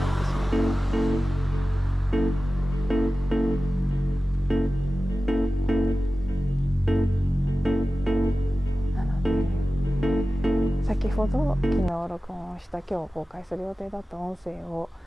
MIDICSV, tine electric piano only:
0, 0, Header, 1, 2, 480
1, 0, Start_track
1, 0, Tempo, 594059
1, 39, Time_signature, 4, 2, 24, 8
1, 9602, End_track
2, 0, Start_track
2, 0, Title_t, "Tine electric piano"
2, 0, Program_c, 0, 4
2, 423, Note_on_c, 0, 58, 78
2, 423, Note_on_c, 0, 61, 75
2, 423, Note_on_c, 0, 69, 85
2, 424, Note_on_c, 0, 64, 72
2, 555, Note_off_c, 0, 58, 0
2, 555, Note_off_c, 0, 61, 0
2, 555, Note_off_c, 0, 69, 0
2, 556, Note_off_c, 0, 64, 0
2, 754, Note_on_c, 0, 58, 80
2, 754, Note_on_c, 0, 69, 85
2, 755, Note_on_c, 0, 61, 72
2, 755, Note_on_c, 0, 64, 70
2, 928, Note_off_c, 0, 58, 0
2, 928, Note_off_c, 0, 61, 0
2, 928, Note_off_c, 0, 64, 0
2, 928, Note_off_c, 0, 69, 0
2, 1719, Note_on_c, 0, 58, 71
2, 1720, Note_on_c, 0, 64, 66
2, 1721, Note_on_c, 0, 69, 81
2, 1722, Note_on_c, 0, 61, 66
2, 1835, Note_off_c, 0, 58, 0
2, 1835, Note_off_c, 0, 64, 0
2, 1836, Note_off_c, 0, 61, 0
2, 1836, Note_off_c, 0, 69, 0
2, 2346, Note_on_c, 0, 58, 78
2, 2347, Note_on_c, 0, 61, 71
2, 2347, Note_on_c, 0, 69, 85
2, 2348, Note_on_c, 0, 64, 76
2, 2477, Note_off_c, 0, 58, 0
2, 2477, Note_off_c, 0, 61, 0
2, 2477, Note_off_c, 0, 64, 0
2, 2477, Note_off_c, 0, 69, 0
2, 2678, Note_on_c, 0, 58, 81
2, 2678, Note_on_c, 0, 69, 86
2, 2679, Note_on_c, 0, 61, 72
2, 2679, Note_on_c, 0, 64, 70
2, 2850, Note_off_c, 0, 58, 0
2, 2850, Note_off_c, 0, 61, 0
2, 2850, Note_off_c, 0, 64, 0
2, 2850, Note_off_c, 0, 69, 0
2, 3638, Note_on_c, 0, 64, 63
2, 3639, Note_on_c, 0, 58, 71
2, 3639, Note_on_c, 0, 61, 66
2, 3639, Note_on_c, 0, 69, 80
2, 3754, Note_off_c, 0, 64, 0
2, 3755, Note_off_c, 0, 58, 0
2, 3755, Note_off_c, 0, 61, 0
2, 3755, Note_off_c, 0, 69, 0
2, 4267, Note_on_c, 0, 64, 72
2, 4267, Note_on_c, 0, 69, 87
2, 4268, Note_on_c, 0, 58, 78
2, 4269, Note_on_c, 0, 61, 73
2, 4397, Note_off_c, 0, 58, 0
2, 4397, Note_off_c, 0, 64, 0
2, 4397, Note_off_c, 0, 69, 0
2, 4398, Note_off_c, 0, 61, 0
2, 4596, Note_on_c, 0, 61, 73
2, 4597, Note_on_c, 0, 58, 82
2, 4597, Note_on_c, 0, 69, 84
2, 4598, Note_on_c, 0, 64, 71
2, 4769, Note_off_c, 0, 58, 0
2, 4769, Note_off_c, 0, 61, 0
2, 4769, Note_off_c, 0, 64, 0
2, 4769, Note_off_c, 0, 69, 0
2, 5555, Note_on_c, 0, 64, 67
2, 5556, Note_on_c, 0, 58, 72
2, 5556, Note_on_c, 0, 61, 64
2, 5558, Note_on_c, 0, 69, 83
2, 5673, Note_off_c, 0, 61, 0
2, 5673, Note_off_c, 0, 64, 0
2, 5674, Note_off_c, 0, 58, 0
2, 5674, Note_off_c, 0, 69, 0
2, 6183, Note_on_c, 0, 64, 70
2, 6184, Note_on_c, 0, 58, 80
2, 6184, Note_on_c, 0, 61, 72
2, 6185, Note_on_c, 0, 69, 89
2, 6315, Note_off_c, 0, 58, 0
2, 6315, Note_off_c, 0, 61, 0
2, 6315, Note_off_c, 0, 64, 0
2, 6316, Note_off_c, 0, 69, 0
2, 6516, Note_on_c, 0, 64, 75
2, 6517, Note_on_c, 0, 58, 81
2, 6517, Note_on_c, 0, 61, 71
2, 6517, Note_on_c, 0, 69, 89
2, 6689, Note_off_c, 0, 58, 0
2, 6689, Note_off_c, 0, 61, 0
2, 6689, Note_off_c, 0, 64, 0
2, 6689, Note_off_c, 0, 69, 0
2, 7476, Note_on_c, 0, 69, 85
2, 7477, Note_on_c, 0, 58, 74
2, 7477, Note_on_c, 0, 61, 66
2, 7477, Note_on_c, 0, 64, 70
2, 7594, Note_off_c, 0, 58, 0
2, 7594, Note_off_c, 0, 61, 0
2, 7594, Note_off_c, 0, 64, 0
2, 7594, Note_off_c, 0, 69, 0
2, 8104, Note_on_c, 0, 64, 72
2, 8105, Note_on_c, 0, 61, 74
2, 8105, Note_on_c, 0, 69, 92
2, 8106, Note_on_c, 0, 58, 78
2, 8235, Note_off_c, 0, 64, 0
2, 8236, Note_off_c, 0, 58, 0
2, 8236, Note_off_c, 0, 61, 0
2, 8236, Note_off_c, 0, 69, 0
2, 8436, Note_on_c, 0, 61, 74
2, 8437, Note_on_c, 0, 58, 84
2, 8437, Note_on_c, 0, 69, 88
2, 8438, Note_on_c, 0, 64, 73
2, 8609, Note_off_c, 0, 58, 0
2, 8609, Note_off_c, 0, 61, 0
2, 8609, Note_off_c, 0, 69, 0
2, 8610, Note_off_c, 0, 64, 0
2, 9401, Note_on_c, 0, 58, 72
2, 9401, Note_on_c, 0, 61, 65
2, 9401, Note_on_c, 0, 64, 69
2, 9401, Note_on_c, 0, 69, 81
2, 9516, Note_off_c, 0, 58, 0
2, 9516, Note_off_c, 0, 61, 0
2, 9516, Note_off_c, 0, 64, 0
2, 9516, Note_off_c, 0, 69, 0
2, 9602, End_track
0, 0, End_of_file